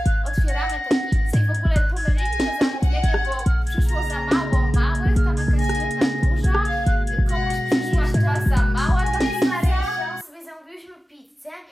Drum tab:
HH |x-----------x-----------x-----------x-----------x-----------x-----------x-----------x-----------|x-----------o-----------x---x---x---x-----------x-----------x-----------x-----------x---x---x---|x-----------x-----------x-----------x-----------x-----------x-----------x-----------x-----------|x-----------o-----------x--x--x--x--x-----x-----x-----------x-----------x-----------x-----------|
SD |------------------------------------------------o-----------------------------------------------|------------------------------------o-----------o-----------------------------r-----------------|------------------------------------------------o-----------------------------------------------|------------------------------r-----------------o-----------------------------r-----------------|

HH |x-----------x-----------x-----------x-----------x-----------x-----------x-----------x-----------|x-----------o-----------x---x---x---x-----------x-----------x-----------------------------------|
SD |------------------------------------------------o-----------------------------------------------|------------------------------------o-----------o-----------------------------------------------|